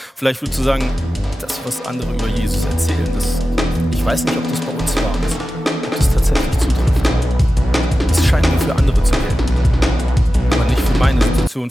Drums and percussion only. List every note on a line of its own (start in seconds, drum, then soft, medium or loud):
0.46 closed hi-hat medium
0.46 ride medium
0.54 closed hi-hat soft
0.63 closed hi-hat medium
0.63 ride medium
0.80 snare loud
0.80 closed hi-hat medium
0.80 ride medium
0.89 ride soft
0.98 closed hi-hat medium
0.98 ride medium
1.15 closed hi-hat medium
1.15 ride medium
1.24 snare medium
1.24 closed hi-hat soft
1.32 closed hi-hat medium
1.32 ride medium
1.50 snare loud
1.50 closed hi-hat medium
1.50 ride medium
1.59 snare soft
1.67 closed hi-hat medium
1.67 ride medium
1.76 snare medium
1.85 closed hi-hat medium
1.85 ride medium
1.93 closed hi-hat soft
2.02 closed hi-hat medium
2.02 ride medium
2.19 snare loud
2.19 closed hi-hat medium
2.19 ride medium
2.37 closed hi-hat medium
2.37 ride medium
2.54 closed hi-hat medium
2.54 ride medium
2.63 snare medium
2.63 closed hi-hat soft
2.71 closed hi-hat medium
2.71 ride medium
2.89 snare loud
2.89 closed hi-hat medium
2.89 open hi-hat medium
3.06 closed hi-hat medium
3.06 ride medium
3.15 snare soft
3.23 closed hi-hat medium
3.23 ride medium
3.32 closed hi-hat soft
3.41 closed hi-hat medium
3.41 ride medium
3.58 snare loud
3.58 closed hi-hat medium
3.58 ride medium
3.67 ride soft
3.75 closed hi-hat medium
3.75 ride medium
3.93 closed hi-hat medium
3.93 ride medium
4.01 snare medium
4.01 closed hi-hat soft
4.10 closed hi-hat medium
4.10 ride medium
4.27 snare loud
4.27 closed hi-hat medium
4.27 ride medium
4.36 snare soft
4.45 snare loud
4.45 closed hi-hat medium
4.45 ride medium
4.53 snare loud
4.53 ride medium
4.62 snare loud
4.62 closed hi-hat medium
4.62 ride medium
4.71 closed hi-hat soft
4.79 snare loud
4.79 closed hi-hat medium
4.79 ride medium
4.88 snare loud
4.88 ride medium
4.97 snare loud
4.97 closed hi-hat medium
4.97 ride medium
5.14 snare loud
5.14 closed hi-hat medium
5.14 ride medium
5.23 snare soft
5.23 snare loud
5.23 ride medium
5.31 snare loud
5.31 closed hi-hat medium
5.31 ride medium
5.40 snare loud
5.40 closed hi-hat soft
5.40 ride medium
5.49 closed hi-hat medium
5.49 ride medium
5.66 snare loud
5.66 closed hi-hat medium
5.66 open hi-hat medium
5.83 snare medium
5.83 closed hi-hat medium
5.83 ride medium
5.92 snare medium
6.01 kick loud
6.01 closed hi-hat loud
6.01 ride medium
6.09 cabasa soft
6.18 closed hi-hat medium
6.18 ride medium
6.18 cabasa medium
6.35 snare loud
6.35 closed hi-hat loud
6.35 ride medium
6.44 ride soft
6.44 cabasa soft
6.53 kick medium
6.53 closed hi-hat medium
6.53 ride medium
6.53 cabasa medium
6.61 snare soft
6.61 closed hi-hat soft
6.70 closed hi-hat loud
6.70 ride medium
6.79 snare medium
6.79 cabasa soft
6.87 kick loud
6.87 closed hi-hat medium
6.87 ride medium
6.87 cabasa medium
6.96 snare soft
7.05 snare loud
7.05 closed hi-hat loud
7.05 ride medium
7.13 snare soft
7.22 closed hi-hat medium
7.22 ride medium
7.22 cabasa medium
7.31 closed hi-hat soft
7.39 kick loud
7.39 closed hi-hat medium
7.39 ride medium
7.48 cabasa soft
7.57 closed hi-hat medium
7.57 ride medium
7.57 cabasa medium
7.74 snare loud
7.74 closed hi-hat medium
7.74 ride medium
7.83 cabasa soft
7.91 kick medium
7.91 closed hi-hat medium
7.91 ride medium
7.91 cabasa medium
8.00 snare soft
8.00 snare medium
8.00 closed hi-hat soft
8.09 closed hi-hat loud
8.09 ride medium
8.17 snare medium
8.17 closed hi-hat soft
8.17 cabasa soft
8.26 kick loud
8.26 closed hi-hat medium
8.26 ride medium
8.26 cabasa medium
8.43 snare loud
8.43 closed hi-hat loud
8.43 open hi-hat medium
8.61 snare medium
8.61 closed hi-hat medium
8.61 ride medium
8.61 cabasa medium
8.70 closed hi-hat soft
8.78 kick loud
8.78 closed hi-hat medium
8.78 ride medium
8.87 cabasa soft
8.95 closed hi-hat medium
8.95 ride medium
8.95 cabasa medium
9.13 snare loud
9.13 closed hi-hat medium
9.13 ride medium
9.22 ride soft
9.22 cabasa soft
9.30 kick medium
9.30 closed hi-hat medium
9.30 ride medium
9.30 cabasa medium
9.39 snare soft
9.39 closed hi-hat soft
9.48 closed hi-hat medium
9.48 ride medium
9.56 snare medium
9.56 cabasa soft
9.65 kick loud
9.65 closed hi-hat medium
9.65 ride medium
9.65 cabasa medium
9.74 snare soft
9.82 snare loud
9.82 closed hi-hat medium
9.82 ride medium
9.91 snare soft
10.00 closed hi-hat medium
10.00 ride medium
10.00 cabasa medium
10.08 closed hi-hat soft
10.17 kick loud
10.17 closed hi-hat medium
10.17 ride medium
10.26 cabasa soft
10.34 closed hi-hat medium
10.34 ride medium
10.34 cabasa medium
10.52 snare loud
10.52 closed hi-hat medium
10.52 ride medium
10.60 cabasa soft
10.69 kick medium
10.69 snare loud
10.69 closed hi-hat medium
10.69 ride medium
10.69 cabasa medium
10.78 snare soft
10.78 closed hi-hat soft
10.86 snare loud
10.86 closed hi-hat medium
10.86 ride medium
10.95 snare medium
10.95 closed hi-hat soft
10.95 cabasa soft
11.04 kick loud
11.04 snare loud
11.04 closed hi-hat medium
11.04 ride medium
11.04 cabasa medium
11.12 ride soft
11.21 snare loud
11.21 closed hi-hat medium
11.21 ride medium
11.38 snare medium
11.38 closed hi-hat medium
11.38 ride medium
11.38 cabasa medium